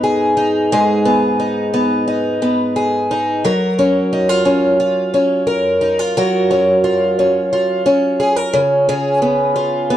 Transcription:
Already playing: G#2 B3 D#4
0.04 G#4
0.37 D#4
0.72 G#2 G#4
1.05 B3
1.40 D#4
1.74 B3
2.08 D#4
2.42 B3
2.76 G#4
3.11 D#4
3.45 F#3 A#4
3.79 C#4
4.13 D#4
4.29 F4
4.45 C#4
4.80 F4
5.14 C#4
5.47 A#4
5.81 D#4
5.99 F4
6.17 F#3 A#4
6.51 C#4
6.84 F4
7.19 C#4
7.53 F4
7.86 C#4
8.20 G#4
8.36 A#4
8.53 C#3
8.89 C#3 G#4
9.22 B3
9.56 F4
9.90 B3

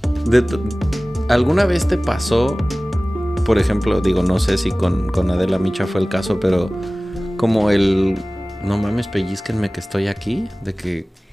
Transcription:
0.04 D2 D3 D4 A4 D5 F5 D6, kick, closed hi-hat
0.26 F3 F4, closed hi-hat
0.48 G3 G4, closed hi-hat
0.71 closed hi-hat
0.81 D3, kick
0.93 A3 A4, snare, closed hi-hat
1.15 C#2 A3 A4, closed hi-hat
1.37 F2
1.59 D2 C#4 C#5, closed hi-hat
1.81 D2 D3 D4, kick, closed hi-hat
2.04 F3 F4, closed hi-hat
2.26 G3 G4, closed hi-hat
2.48 closed hi-hat
2.59 D3, kick
2.70 A3 A4, snare, closed hi-hat
2.93 D2 G3 G4, kick, closed hi-hat
3.15 F3 F4
3.37 D2, kick, open hi-hat
3.59 A#1 A#3 F4 A#4 D5, kick, closed hi-hat
3.81 G3 G4, closed hi-hat
4.04 A3 A4, closed hi-hat
4.26 closed hi-hat
4.37 A#1, kick
4.48 A#3 A#4, snare, closed hi-hat
4.70 F2 A#3 A#4, closed hi-hat
4.93 A#1
5.15 D2 D4 D5, closed hi-hat
5.37 A#3 A#4 E5
5.59 F3 F4
5.82 G3 G4
6.26 A3 A4
6.48 G3 G4
6.70 F3 F4
7.15 F3 D4 F4 A4 F5

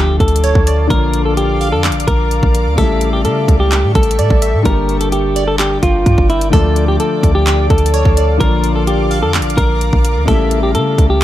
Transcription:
Already playing: D2 D3 F3 A3 F4 G4 A4 D5 F5 D6, impact
0.20 D2 A4, kick, closed hi-hat
0.28 closed hi-hat
0.36 closed hi-hat
0.44 C#5, closed hi-hat
0.55 D2, kick
0.67 D5, closed hi-hat
0.88 A#1 D3 F3 A#3 A#4, kick, closed hi-hat
0.93 F4
1.14 closed hi-hat
1.25 A4
1.37 G4, closed hi-hat
1.61 F5, open hi-hat
1.72 F2 A4
1.84 clap, closed hi-hat
1.90 A#1, closed hi-hat
2.00 closed hi-hat
2.08 A#1 A#4, kick, closed hi-hat
2.31 closed hi-hat
2.43 A#1, kick
2.55 closed hi-hat
2.66 D2
2.76 A1 C#3 G3 A3 A4 E5 G5 C#6, kick, closed hi-hat
2.81 E4
3.01 closed hi-hat
3.13 G4
3.25 C#3 A4, closed hi-hat
3.48 C#2, kick, closed hi-hat
3.60 G4
3.72 clap, closed hi-hat
3.84 A2
3.95 A1 A4, kick, closed hi-hat
4.03 closed hi-hat
4.11 closed hi-hat
4.19 A2 D5, closed hi-hat
4.30 A1, kick
4.42 E5, closed hi-hat
4.54 A2
4.63 G1 D3 G3 A#3 A#4 D5 G5 D6, kick, closed hi-hat
4.68 G4
4.89 closed hi-hat
5.01 A4, closed hi-hat
5.12 G4, closed hi-hat
5.36 D5, closed hi-hat
5.48 A4
5.59 G4, clap, closed hi-hat
5.83 G1 F4, kick, closed hi-hat
6.06 G2, kick, closed hi-hat
6.18 G1, kick
6.30 E4, closed hi-hat
6.41 closed hi-hat
6.50 D2 D3 F3 A3 A4 D5 F5, kick, closed hi-hat
6.56 F4
6.76 closed hi-hat
6.88 G4
7.00 A4, closed hi-hat
7.23 D2, kick, closed hi-hat
7.35 G4
7.47 clap, closed hi-hat
7.70 D2 A4, kick, closed hi-hat
7.78 closed hi-hat
7.86 closed hi-hat
7.94 C#5, closed hi-hat
8.05 D2, kick
8.17 D5, closed hi-hat
8.38 A#1 D3 F3 A#3 A#4 D6, kick, closed hi-hat
8.43 F4
8.64 closed hi-hat
8.76 A4
8.87 G4, closed hi-hat
9.11 F5, open hi-hat
9.23 F2 A4
9.34 clap, closed hi-hat
9.40 A#1, closed hi-hat
9.50 closed hi-hat
9.58 A#1 A#4, kick, closed hi-hat
9.81 closed hi-hat
9.93 A#1, kick
10.05 closed hi-hat
10.16 D2
10.25 A1 C#3 G3 A3 A4 E5 G5 C#6, kick, closed hi-hat
10.31 E4
10.51 closed hi-hat
10.63 G4
10.75 C#3 A4, closed hi-hat
10.98 C#2, kick, closed hi-hat
11.10 G4

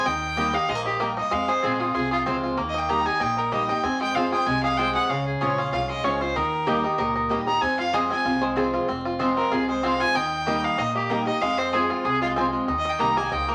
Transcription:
0.06 D#2 D#3 D#4 G5
0.37 G3 A#3 D#4 G4 D#5 G5
0.53 D#4 G4 F5
0.69 A#1 G#2 G#3 D#5
0.75 A#3
0.86 D#4 G4
1.00 G2 A#3 G4 A#4 D#5 G5
1.17 D#4 D#5
1.31 F2 G#3 F5
1.48 G#4 C5
1.63 A#1 F3 G#3 C4 F4 G#4 C5 G#5
1.80 C4 F4 G#4
1.95 C2 C3 F4 G#4
2.11 F4 G#4
2.26 C#2 F3 G#3 C4 F4 C5 G#5
2.43 F4
2.57 D#2 D#3 A#3
2.69 D#5
2.74 D#4
2.78 G5
2.89 G3 A#3 D#4 G4 D#5 G5 A#5
3.06 D#4 G4 G#5
3.20 A#1 A#2 D#4 G5
3.37 D#4 A#4
3.51 G3 A#3 D#4 G4 D#5 G5
3.68 D#4 G4 G5
3.83 F2 C4 G#5
4.01 G#3 G5
4.15 F3 G#3 C4 F4 C5 F5 G#5
4.32 C4 F4 G#4 G5
4.46 C2 C3 G#3 G#5
4.63 G#4 F5
4.77 F3 G#3 C4 F4 C5 G5 G#5
4.95 G#4 F#5
5.10 C#2 C#3 C#4 F5
5.26 G#4
5.41 A#1 F3 G#3 C#4 F4 G#4 C#5 G#5
5.57 C#4 F4 F5
5.72 C2 G#2 F4 F5
5.89 G#3 D#5
6.03 C#2 F3 G#3 C#4 F4 C#5 G#5
6.20 C#4 F4 C5
6.36 D#2 D#3 D#4 A#4
6.66 G3 A#3 D#4 G4 D#5 G5
6.83 D#4 G4
6.98 C#2 A#2 D#4 A#4
7.16 D#4
7.29 D#2 G3 A#3 D#4 G4 D#5 G5
7.46 D#4 G4 A#5
7.61 F2 C4 G#5
7.79 F4 F5
7.92 F3 G#3 C4 F4 G#4 C5 D#5 G#5
8.10 C4 F4 G#5
8.25 C2 C3 F4
8.42 G#3 C5
8.56 F3 G#3 C4 F4 G#4 C5 G#5
8.74 F4
8.88 F1 F2 C4
9.05 F4
9.19 F3 G#3 C4 F4 C5 G#5
9.37 C4 A#4
9.52 C2 C3 F4 G#4
9.69 G#3 C5
9.83 F3 G#3 C4 F4 C5 F5 G#5
10.00 F4 G#5
10.15 D#2 D#3 D#4 G5
10.46 G3 A#3 D#4 G4 D#5 G5
10.64 D#4 F5
10.78 A#1 A#2 D#4 D#5
10.95 A#3 G4
11.10 G3 A#3 D#4 G4 A#4 D#5 G5
11.26 D#4 G4 D#5
11.41 F2 G#3 F5
11.58 C4 C5
11.73 F3 G#3 C4 F4 G#4 C5 G#5
11.90 F4
12.05 C2 C3 G#4
12.21 G#3 F4
12.36 F3 G#3 C4 F4 C5 G#5
12.53 G#3
12.68 D#2 D#3 D#4
12.79 D#5
12.85 D#4
12.89 G5
12.99 C2 G3 A#3 D#4 G4 D#5 G5 A#5
13.17 A#3 D#4 G4 G#5
13.31 C#2 G#2 D#4 G5
13.48 A#3 A#4

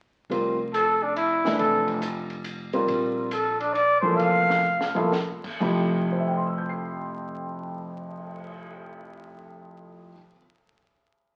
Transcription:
0.30 F1 G3 C4 F4 A#4, ride
0.74 A4, hi-hat pedal, ride
1.03 D4
1.16 E4, ride
1.45 E3 A3 D4 E4, snare
1.59 F1 A4, ride
1.88 kick, ride
2.02 hi-hat pedal, ride
2.30 ride
2.44 hi-hat pedal, ride
2.73 G3 C4 F4 A#4, ride
2.87 A#1, ride
3.31 A4, hi-hat pedal, ride
3.60 D4, ride
3.74 D5, ride
4.00 E3 F3 A#3 C5
4.05 A4
4.16 F1 F5, ride
4.50 snare
4.64 hi-hat pedal
4.81 snare
4.95 F3 A#3 E4 A4, floor tom
5.12 snare
5.44 muted upright bass stroke, kick, crash
5.60 F1 F2 F3 A3 E4 G4, kick, crash
5.94 cymbal swell
6.12 C5
6.20 E5
6.27 G5
6.37 C6
6.47 E6
6.58 G6
6.69 C7

